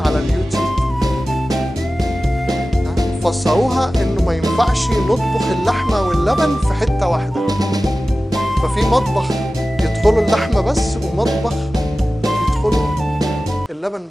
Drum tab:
CC |x---------------|----------------|----------------|----------------|
HH |--x-xxx-x-x-x-x-|x-x-x-xxx-x-x-x-|x-x-xxx-x-x-x-x-|x-x-xxx---------|
SD |o---o---o---o-o-|o---o---o---o-o-|o---o---o---o---|o---o--------ooo|
BD |o-o---o-o-------|o-o---o-o-------|o-o---o-o-------|o-o---o-o-------|

CC |----------------|----------------|----------------|
HH |x-x-x-x-x-x-x-x-|x-x-xxx-x-x-x-x-|x-x-xxx-x-x-x-x-|
SD |o---o---o---o-o-|o---o---o---o---|o---o---o---o-o-|
BD |o-o---o-o-------|o-o---o-o-------|o-o---o-o-------|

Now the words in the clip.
على اليوتيوب. ها؟ فسروها إنه ما ينفعش نطبخ اللحمة واللبن في حتة واحدة. ففي مطبخ يدخلوا اللحمة بس ومطبخ يدخلوا اللبن